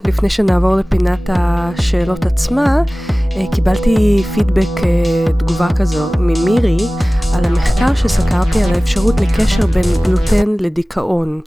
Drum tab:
HH |--o---o---o---o-|--o---o---o---o-|--o---o---o---o-|--o---o---o---o-|
BD |o---o---o---o---|o---o---o---o---|o---o---o---o---|o---o---o---o---|

HH |xxoxxxoxxxoxxxox|xxoxxxoxxxoxxxox|
BD |o---o---o---o---|o---o---o---o---|